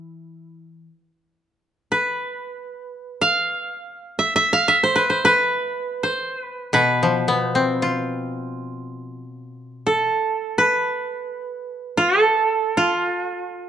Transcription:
Already playing: E3 E4
1.92 B4
3.21 F5
4.19 E5
4.36 E5
4.53 F5
4.68 E5
4.83 C5
4.96 B4
5.10 C5
5.25 B4
6.03 C5
6.41 B4
6.73 B2 B4
7.03 F3
7.28 B3
7.42 C5
7.55 C4 B4
7.80 F4 C5
7.94 B4
9.87 A4
10.58 B4
11.97 F4
12.21 A4
12.77 F4

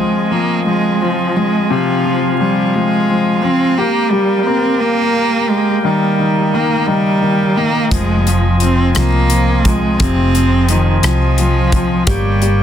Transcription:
Already playing: F3 G#3 C4 F4 D#5 G#5
0.31 F3 A#3
0.66 F3 G#3
1.01 F3
1.36 F3 G#3
1.70 C3 F3 F5
2.05 F3
2.40 F3 G3
2.75 F3 G#3
3.10 F3
3.43 F3 C4
3.78 A#3 G4 A#4 G5
4.11 G3
4.45 A#3 C4
4.80 A#3
5.50 G#3
5.84 D#3 G3 D#4
6.19 D#3
6.54 D#3 A#3
6.87 D#3 G3
7.22 D#3
7.56 D#3 A#3
7.91 F1 F3 G#3 C4 F4 D#5 G#5, kick, closed hi-hat
8.27 F3, closed hi-hat
8.60 F3 C4, closed hi-hat
8.95 C2 F3 A#3, cross-stick, closed hi-hat
9.30 F3, closed hi-hat
9.64 F3 G#3, kick, closed hi-hat
10.00 F1 C3 C4, kick, closed hi-hat
10.35 F3, closed hi-hat
10.69 D#3 F3, closed hi-hat
11.03 C2 F3, cross-stick, closed hi-hat
11.38 F3, closed hi-hat
11.72 F3, kick, closed hi-hat
12.07 G1 G3 A#3 G4 C#5 G5, kick, closed hi-hat
12.42 G3, closed hi-hat

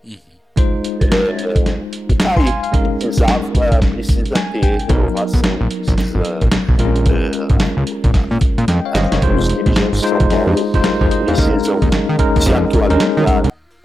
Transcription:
0.56 G#3 D#4 F4 C5, kick, closed hi-hat
0.84 closed hi-hat
1.01 kick, closed hi-hat
1.12 snare, closed hi-hat
1.39 closed hi-hat
1.56 kick, closed hi-hat
1.66 snare, closed hi-hat
1.93 closed hi-hat
2.09 kick, closed hi-hat
2.20 snare, closed hi-hat
2.36 G#5 C6, kick
2.47 F5 G#5, closed hi-hat
2.63 F5, closed hi-hat
2.72 G#3 C#4 D#4 A#4, kick, closed hi-hat
3.01 closed hi-hat
3.18 kick, closed hi-hat
3.28 snare, closed hi-hat
3.55 kick, closed hi-hat
3.72 kick, closed hi-hat
3.82 kick, snare, closed hi-hat
4.09 kick, closed hi-hat
4.25 closed hi-hat
4.35 G#5, snare, closed hi-hat
4.62 G5, kick, closed hi-hat
4.79 closed hi-hat
4.89 B1 F#3 B3 D#4 A#4, kick, closed hi-hat
5.17 closed hi-hat
5.33 B1, kick, closed hi-hat
5.44 snare, closed hi-hat
5.61 A#1
5.71 closed hi-hat
5.88 A#1, kick, closed hi-hat
5.98 snare, closed hi-hat
6.15 G#1
6.25 closed hi-hat
6.41 A#1, kick, closed hi-hat
6.52 B1, snare, closed hi-hat
6.69 B1, kick
6.78 A#1 G#3 C4 F4 A#4, closed hi-hat
6.85 C#4
6.96 closed hi-hat
7.06 kick, closed hi-hat
7.33 closed hi-hat
7.49 G#1, kick, closed hi-hat
7.60 C#2, snare, closed hi-hat
7.77 C#2
7.87 closed hi-hat
8.04 A#1, kick, closed hi-hat
8.14 kick, snare, closed hi-hat
8.31 A#2
8.41 kick, closed hi-hat
8.58 A#2, closed hi-hat
8.68 F2 D#5 G5, snare, closed hi-hat
8.85 C#5 F5
8.95 G1 C5 D#5, snare, closed hi-hat
9.12 F#1 A#4 C#5, snare, closed hi-hat
9.22 F1 G#3 D#4 F4 C5, kick, closed hi-hat
9.49 closed hi-hat
9.66 A#1, kick, closed hi-hat
9.76 G#1, snare, closed hi-hat
9.93 G#1
10.03 G#3 D#4 F4 C5, closed hi-hat
10.20 F1, kick, closed hi-hat
10.30 F2, snare, closed hi-hat
10.47 F2
10.57 closed hi-hat
10.74 F1 G#3 D#4 F4 C5, kick, closed hi-hat
10.84 G4 A#4, snare, closed hi-hat
11.01 F2 G#4 C5, kick
11.11 C5 D#5, closed hi-hat
11.28 E2 F5, closed hi-hat
11.37 D#2 G#3 C#4 D#4 A#4, kick, closed hi-hat
11.65 closed hi-hat
11.82 D#2, kick, closed hi-hat
11.92 D#3, snare, closed hi-hat
12.09 D#3
12.19 G#3 C#4 D#4 A#4, kick, closed hi-hat
12.36 D#2, kick, closed hi-hat
12.46 F2, kick, snare, closed hi-hat
12.73 kick, closed hi-hat
12.89 D#2 G3 C#4 D#4 A#4, closed hi-hat
12.96 G#3
13.00 snare, closed hi-hat
13.17 D#3
13.27 kick, closed hi-hat
13.44 C2, closed hi-hat

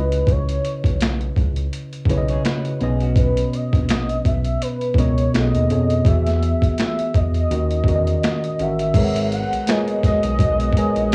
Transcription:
Already playing: C#2 C#3 C#4 E4 B4 D#5
0.12 closed hi-hat
0.27 C#2, kick, closed hi-hat
0.31 C#5
0.49 closed hi-hat
0.65 closed hi-hat
0.84 B1, kick, closed hi-hat
1.01 finger snap, snare, closed hi-hat
1.21 closed hi-hat
1.36 C#2, kick, closed hi-hat
1.56 closed hi-hat
1.73 closed hi-hat
1.93 closed hi-hat
2.05 B1 C#3 C#4, kick
2.09 E4 B4 C#5, closed hi-hat
2.18 D#5
2.28 G#4 C#5, closed hi-hat
2.45 F#4 B4, finger snap, snare, closed hi-hat
2.65 closed hi-hat
2.81 B1 B2 B3 C#4 D#4 G#4 B4 D#5, closed hi-hat
3.00 C#4 F#4, closed hi-hat
3.16 B4, kick, closed hi-hat
3.37 closed hi-hat
3.53 D#5, closed hi-hat
3.73 A#1, kick, closed hi-hat
3.89 finger snap, snare, closed hi-hat
4.09 closed hi-hat
4.25 B1 E5, kick, closed hi-hat
4.45 closed hi-hat
4.62 B4, closed hi-hat
4.81 closed hi-hat
4.94 C#2 B2 B3 C#5, kick
4.98 C#4 A#4 D#5, closed hi-hat
5.18 closed hi-hat
5.34 B1 B2 B3 C#4 G#4 A4 D#5, finger snap, snare, closed hi-hat
5.54 D#2, closed hi-hat
5.70 F2 B2 B3 C#4 G#4 A4 C#5, closed hi-hat
5.90 closed hi-hat
6.05 E2 E3 B3 F#4 G#4 E5, kick, closed hi-hat
6.27 snare, closed hi-hat
6.43 closed hi-hat
6.62 kick, closed hi-hat
6.78 E5, finger snap, snare, closed hi-hat
6.99 closed hi-hat
7.14 E2 D#5, kick, closed hi-hat
7.34 closed hi-hat
7.50 D#2 D#3 C#4 F#4 A#4 D#5, closed hi-hat
7.71 closed hi-hat
7.84 E2 D#3 C#4, kick
7.88 F#4 A#4 D5, closed hi-hat
7.95 D#5
8.07 closed hi-hat
8.23 D#5, finger snap, snare, closed hi-hat
8.44 closed hi-hat
8.59 A1 D#3 C#4 F#4 A#4 E5 F#5, closed hi-hat
8.79 closed hi-hat
8.94 G#1 G#3 B3 F#4 G#4 A#4 B4 C#5, kick, closed hi-hat, crash
8.98 E5
9.04 F#5
9.16 closed hi-hat
9.32 F#5, closed hi-hat
9.52 B1, closed hi-hat
9.67 G#3 G#4 A#4 B4 C#5 D#5 G#5, finger snap, snare, closed hi-hat
9.88 closed hi-hat
10.03 B1 D#5, kick, snare, closed hi-hat
10.23 B1, closed hi-hat
10.39 B1, kick, closed hi-hat
10.60 closed hi-hat
10.73 G#3 G#4, kick
10.77 A#4 B4 C#5 G#5, closed hi-hat
10.96 A#1, closed hi-hat

